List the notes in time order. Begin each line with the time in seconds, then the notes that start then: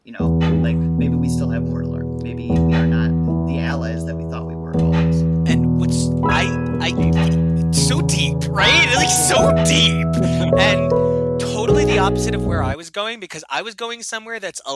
0.20 E2
0.98 B2
2.50 E2
3.28 E3
4.74 E2
5.49 B2
6.23 B5 E6
6.29 G#6 D#7
6.97 E2
7.77 C#3
8.59 A#5 F#6
8.64 G#6 C#7
8.96 F#5
9.36 E2 E5
10.17 B2
10.53 C#5
10.91 B4
11.68 B1 G#4
12.46 F#2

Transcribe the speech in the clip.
You know, Ooh. like maybe we still have more to learn. Maybe we are not the allies that we thought we were always. And what's Oof, I I deep. so deep, right? Like so deep. And totally the opposite of where I was going because I was going somewhere that's a